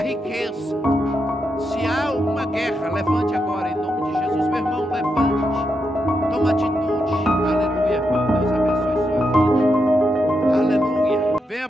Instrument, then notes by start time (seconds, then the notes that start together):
grand piano
Already playing: G#2 D#3 D#4 F#4 G#4 D#5 C6
0.09 G#4
0.25 F#4
0.40 G#4
0.56 D#3
0.66 D#4
0.70 G#4
0.84 C#2 C#6
1.00 G#4
1.14 E5
1.29 C#6
1.43 E5
1.57 G#4
1.71 E5
1.80 G#2
1.85 C#6
1.98 E5
2.13 G#4
2.17 G#2
2.27 E5
2.40 C#6
2.53 E5
2.67 G#4
2.82 E5
2.90 G#2 C#6
3.07 G#2 C6
3.22 G#4
3.35 F#5
3.48 C6
3.62 F#5
3.75 G#4
3.88 F#5
3.98 D#3 C6
4.15 F#5
4.26 G#4
4.32 D#3
4.39 F#5
4.53 C6
4.65 F#5
4.78 G#4
4.91 F#5
5.00 D#3
5.04 C6
5.17 C#2 C#6
5.30 G#4
5.43 E5
5.56 C#6
5.69 E5
5.82 G#4
5.95 E5
6.05 G#2 C#6
6.22 E5
6.37 G#4
6.41 G#2
6.49 E5
6.62 C#6
6.75 E5
6.88 G#4
7.01 E5
7.09 G#2 C#6
7.26 B1 D#6
7.38 G#4
7.43 D#4
7.51 D#5
7.63 D#6
7.76 D#5
7.89 G#4
8.02 D#5
8.10 B2
8.15 D#6
8.28 B1 D#5
8.41 G#4
8.46 D#4
8.55 D#5
8.69 D#6
8.82 D#5
8.96 G#4
9.08 D#5
9.17 B2 D#6
9.34 G#2 C6
9.47 G#4
9.51 C4
9.60 D#5
9.74 C6
9.87 D#5
10.01 G#4
10.15 D#5
10.24 D#3
10.29 C6
10.42 C4 D#5
10.56 G#4
10.60 D#3
10.69 D#5
10.82 C6
10.96 D#5
11.09 G#4
11.22 D#5
11.30 D#3
11.34 C6